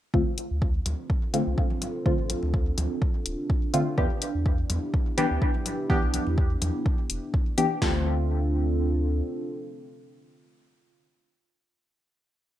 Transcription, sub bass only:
0.14 0.23 D2 medium
0.51 0.80 D2 medium
0.86 0.95 D2 loud
1.47 1.54 C2 loud
2.19 2.34 A1 medium
2.43 2.72 D2 medium
2.78 2.87 D2 loud
3.26 3.35 D1 medium
3.98 4.07 E2 loud
4.35 4.64 E2 medium
4.70 4.79 E2 loud
5.31 5.38 D2 loud
6.03 6.18 B1 medium
6.27 6.56 E2 medium
6.62 6.71 E2 loud
7.10 7.19 E1 medium
7.82 9.22 D2 medium

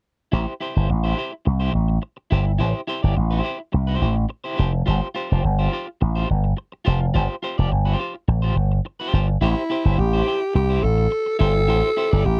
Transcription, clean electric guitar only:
0.32 0.52 E4 medium
0.32 0.53 G4 medium
0.32 0.53 C5 medium
0.60 0.76 E4 medium
0.60 0.75 G4 medium
0.60 0.74 C5 medium
0.75 0.88 E4 soft
0.75 0.88 G4 soft
0.75 0.89 C5 soft
0.89 muted clean electric guitar stroke soft
1.04 1.16 E4 medium
1.04 1.17 G4 medium
1.04 1.18 C5 medium
1.17 1.33 E4 soft
1.17 1.32 G4 medium
1.17 1.31 C5 medium
1.33 muted clean electric guitar stroke soft
1.45 muted clean electric guitar stroke soft
1.60 1.72 E4 medium
1.60 1.73 G4 medium
1.60 1.72 C5 medium
1.73 muted clean electric guitar stroke soft
1.88 muted clean electric guitar stroke soft
2.02 muted clean electric guitar stroke soft
2.17 muted clean electric guitar stroke soft
2.31 2.51 E4 medium
2.31 2.46 G4 medium
2.31 2.44 C5 medium
2.45 muted clean electric guitar stroke soft
2.58 2.79 E4 medium
2.58 2.80 G4 medium
2.58 2.80 C5 medium
2.87 3.03 E4 medium
2.87 3.02 G4 medium
2.87 3.02 C5 medium
3.03 3.14 E4 soft
3.03 3.15 G4 medium
3.03 3.16 D5 medium
3.16 muted clean electric guitar stroke soft
3.31 3.42 E4 medium
3.31 3.43 G4 medium
3.31 3.44 C5 medium
3.43 3.60 E4 medium
3.43 3.59 G4 medium
3.43 3.57 C5 medium
3.59 muted clean electric guitar stroke soft
3.72 muted clean electric guitar stroke soft
3.87 3.99 E4 medium
3.87 4.01 G4 medium
3.87 4.01 C5 medium
4.00 4.17 E4 medium
4.00 4.16 G4 medium
4.00 4.15 C5 medium
4.16 muted clean electric guitar stroke soft
4.29 muted clean electric guitar stroke soft
4.44 4.56 E4 medium
4.44 4.57 G4 medium
4.44 4.57 C5 medium
4.57 4.74 E4 medium
4.57 4.72 G4 medium
4.57 4.71 C5 medium
4.73 muted clean electric guitar stroke soft
4.86 5.06 F4 medium
4.86 5.07 G4 medium
4.86 5.07 C5 medium
5.15 5.30 F4 medium
5.15 5.29 G4 medium
5.15 5.28 C5 medium
5.29 5.42 F4 soft
5.29 5.43 G4 soft
5.29 5.43 C5 soft
5.43 muted clean electric guitar stroke soft
5.59 5.71 F4 medium
5.59 5.72 G4 medium
5.59 5.72 C5 medium
5.72 5.88 F4 medium
5.72 5.87 G4 medium
5.72 5.86 C5 medium
5.87 muted clean electric guitar stroke soft
6.01 muted clean electric guitar stroke soft
6.16 6.28 F4 medium
6.16 6.28 G4 medium
6.16 6.29 C5 medium
6.29 muted clean electric guitar stroke soft
6.44 muted clean electric guitar stroke soft
6.57 muted clean electric guitar stroke soft
6.72 muted clean electric guitar stroke soft
6.85 7.05 F4 medium
6.85 7.00 G4 medium
6.85 7.00 C5 medium
7.01 muted clean electric guitar stroke soft
7.14 7.34 F4 medium
7.14 7.34 G4 medium
7.14 7.35 C5 medium
7.43 7.58 F4 medium
7.43 7.58 G4 medium
7.43 7.57 C5 medium
7.58 7.69 F4 soft
7.58 7.70 G4 soft
7.58 7.72 D5 medium
7.71 muted clean electric guitar stroke soft
7.85 7.97 F4 medium
7.85 7.98 G4 medium
7.85 7.99 C5 medium
7.99 8.15 F4 medium
7.99 8.14 G4 medium
7.99 8.13 C5 medium
8.15 muted clean electric guitar stroke medium
8.28 muted clean electric guitar stroke soft
8.42 8.55 F4 medium
8.42 8.56 G4 medium
8.42 8.56 C5 medium
8.56 muted clean electric guitar stroke soft
8.72 muted clean electric guitar stroke soft
8.85 muted clean electric guitar stroke soft
9.00 9.12 F4 medium
9.00 9.13 G4 medium
9.00 9.13 C5 medium
9.13 9.29 F4 medium
9.13 9.28 G4 medium
9.13 9.27 C5 medium
9.28 muted clean electric guitar stroke medium
9.41 9.61 E4 medium
9.41 9.62 G4 loud
9.41 9.62 C5 medium
9.70 9.85 E4 medium
9.70 9.85 G4 medium
9.70 9.84 C5 medium
9.85 9.97 E4 soft
9.85 9.98 G4 soft
9.85 9.98 C5 soft
9.98 muted clean electric guitar stroke soft
10.13 10.25 E4 medium
10.13 10.26 G4 medium
10.13 10.27 C5 medium
10.27 10.42 E4 medium
10.27 10.41 G4 medium
10.27 10.40 C5 medium
10.41 muted clean electric guitar stroke soft
10.54 muted clean electric guitar stroke soft
10.70 10.82 E4 medium
10.70 10.83 G4 medium
10.70 10.83 C5 medium
10.83 muted clean electric guitar stroke soft
10.98 muted clean electric guitar stroke soft
11.11 muted clean electric guitar stroke soft
11.26 muted clean electric guitar stroke soft
11.39 11.59 E4 medium
11.39 11.55 G4 medium
11.39 11.53 C5 loud
11.55 muted clean electric guitar stroke soft
11.68 11.88 E4 medium
11.68 11.88 G4 medium
11.68 11.89 C5 medium
11.97 12.12 E4 medium
11.97 12.11 G4 medium
11.97 12.11 C5 medium
12.12 12.24 E4 soft
12.12 12.24 G4 soft
12.12 12.26 D5 medium
12.25 muted clean electric guitar stroke soft

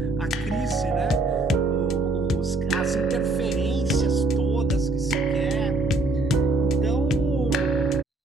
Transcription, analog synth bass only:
0.00 1.07 G#1 medium
1.11 1.47 F1 medium
1.51 2.27 F#1 medium
2.31 3.07 F#1 medium
3.12 3.53 F1 medium
3.52 3.87 C2 medium
3.91 4.67 C#2 medium
4.71 5.93 G#1 medium
5.92 6.27 C2 medium
6.32 7.07 C#2 loud
7.12 7.87 B1 medium
7.93 8.03 A#1 medium

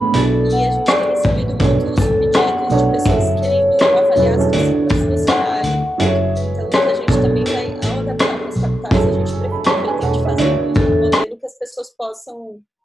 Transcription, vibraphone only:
0.00 0.15 B5 loud
0.16 0.52 A4 loud
0.52 0.89 F#5 medium
0.89 1.25 D5 loud
1.25 2.30 B4 medium
2.00 2.36 A4 medium
2.36 3.10 F#5 loud
3.09 3.45 E5 loud
3.45 3.81 C#5 medium
3.82 4.18 C#5 medium
4.18 4.90 A4 medium
4.91 5.27 A4 medium
5.28 6.02 F#5 loud
6.00 6.37 E5 medium
6.37 6.74 B4 medium
6.74 6.90 C#5 medium
7.10 8.51 A4 medium
10.76 11.24 A4 medium

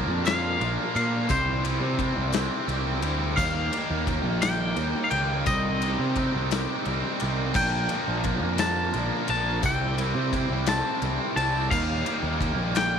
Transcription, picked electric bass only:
0.08 0.56 F2 medium
0.60 0.76 A#1 medium
0.95 1.27 A#2 medium
1.30 1.78 C2 loud
1.81 2.12 C3 medium
2.16 2.48 C2 medium
2.68 3.03 C2 loud
3.03 3.34 D2 medium
3.38 3.69 D#2 loud
3.90 4.25 D#2 medium
4.25 4.73 A#1 medium
4.77 4.92 D#2 loud
5.12 5.43 C#2 medium
5.47 5.95 C2 loud
5.99 6.30 C3 medium
6.35 6.65 C2 medium
6.86 7.01 C2 medium
7.22 7.52 C2 medium
7.55 7.86 A#1 loud
8.08 8.43 A#1 medium
8.43 8.90 F2 medium
8.94 9.09 A#1 medium
9.29 9.60 A#1 medium
9.63 10.11 C2 loud
10.15 10.46 C3 loud
10.50 10.81 C2 medium
11.02 11.17 C2 medium
11.36 11.67 C2 medium
11.71 12.02 D#2 loud
12.23 12.57 D#2 loud
12.57 12.99 A#1 medium

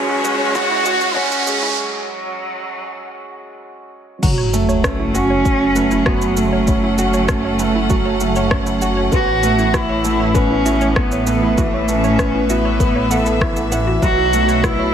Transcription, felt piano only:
0.00 0.11 F#3 loud
0.00 0.24 G#3 loud
0.00 0.55 C#4 medium
0.24 0.54 G#3 loud
0.55 0.84 C#4 loud
0.86 1.03 F#4 loud
1.16 1.46 C#4 medium
1.47 1.65 G#3 loud
4.23 4.40 F#3 medium
4.53 4.83 A3 loud
4.84 5.13 C#4 loud
5.15 5.32 F#4 loud
5.45 5.74 C#4 medium
5.75 5.93 A3 loud
6.06 6.24 F#3 loud
6.37 6.66 A3 medium
6.68 6.97 C#4 medium
6.98 7.16 F#4 loud
7.29 7.58 C#4 medium
7.59 7.77 A3 loud
7.90 8.08 F#3 loud
8.21 8.50 A3 loud
8.51 8.80 C#4 medium
8.82 8.99 F#4 loud
9.12 9.41 B3 medium
9.43 9.60 A3 loud
9.74 9.91 E3 medium
10.04 10.34 A3 loud
10.35 10.64 B3 loud
10.65 10.83 E4 loud
10.96 11.25 B3 medium
11.26 11.44 A3 loud
11.58 11.75 E3 loud
11.88 12.17 A3 loud
12.19 12.48 B3 medium
12.49 12.67 E4 loud
12.80 13.09 B3 medium
13.11 13.40 A4 medium
13.41 13.59 E3 loud
13.72 13.89 E3 loud
14.03 14.20 F#3 medium
14.34 14.62 A3 loud
14.64 14.93 B3 medium

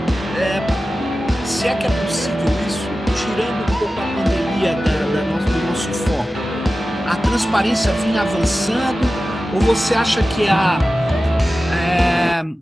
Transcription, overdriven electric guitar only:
0.00 0.11 E2 medium
0.00 0.11 B2 loud
0.00 0.12 E3 loud
0.11 0.67 G2 loud
0.11 0.68 D3 loud
0.11 0.69 G3 loud
0.68 0.98 G2 medium
0.68 0.99 D3 loud
0.68 0.99 G3 loud
0.98 1.28 F#2 medium
0.98 1.28 C#3 loud
0.98 1.29 F#3 loud
1.28 1.58 E2 loud
1.28 1.58 B2 loud
1.28 1.59 E3 loud
1.59 1.87 G2 medium
1.59 1.88 D3 loud
1.59 1.89 G3 medium
1.88 2.47 E2 medium
1.88 2.47 B2 medium
1.88 2.48 E3 loud
2.47 3.07 G2 loud
2.47 3.07 D3 loud
2.47 3.08 G3 loud
3.07 3.37 B2 medium
3.07 3.37 F#3 medium
3.07 3.38 B3 loud
3.37 3.67 G2 loud
3.37 3.67 D3 medium
3.37 3.68 G3 loud
3.69 muted overdriven electric guitar stroke medium
3.97 4.26 C3 medium
3.97 4.27 G3 medium
3.97 4.27 C4 medium
4.28 4.86 E2 medium
4.28 4.87 B2 medium
4.28 4.87 E3 loud
4.87 5.46 G2 medium
4.87 5.45 D3 loud
4.87 5.46 G3 loud
5.45 5.75 B2 loud
5.45 5.76 F#3 loud
5.45 5.76 B3 loud
5.77 6.06 G2 medium
5.77 6.06 D3 loud
5.77 6.06 G3 medium
6.07 muted overdriven electric guitar stroke medium
6.35 6.64 C3 medium
6.35 6.65 G3 medium
6.35 6.65 C4 loud
6.64 7.24 G2 medium
6.64 7.24 D3 loud
6.64 7.25 G3 loud
7.26 7.83 A2 loud
7.26 7.84 E3 loud
7.26 7.84 A3 loud
7.84 8.13 A2 medium
7.84 8.13 E3 loud
7.84 8.14 A3 loud
8.14 8.43 A2 medium
8.14 8.44 E3 loud
8.14 8.44 A3 loud
8.43 8.73 G2 loud
8.43 8.73 D3 loud
8.43 8.73 G3 loud
8.74 9.03 A2 medium
8.74 9.03 E3 loud
8.74 9.04 A3 loud
9.02 9.62 G2 medium
9.02 9.62 D3 medium
9.02 9.62 G3 loud
9.62 10.19 A2 loud
9.62 10.20 E3 loud
9.62 10.21 A3 loud
10.20 10.49 A2 medium
10.20 10.49 E3 loud
10.20 10.50 A3 loud
10.50 10.80 A2 medium
10.50 10.80 E3 loud
10.50 10.81 A3 loud
10.81 11.10 G2 loud
10.81 11.09 D3 loud
10.81 11.09 G3 loud
11.09 11.39 A2 medium
11.09 11.39 E3 loud
11.09 11.40 A3 medium
11.39 11.98 E2 loud
11.39 11.98 B2 medium
11.39 11.99 E3 loud
11.98 12.28 E2 medium
11.98 12.28 B2 medium
11.98 12.30 E3 medium
12.29 12.32 E2 medium
12.29 12.32 B2 medium

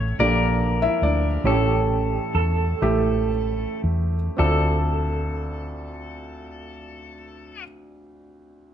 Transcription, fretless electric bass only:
0.00 0.12 A1 medium
0.19 0.86 A#1 medium
1.02 1.37 D2 medium
1.44 2.17 A1 medium
2.35 2.73 E2 medium
2.82 3.64 A1 medium
3.84 4.28 E2 medium
4.39 7.63 D2 medium

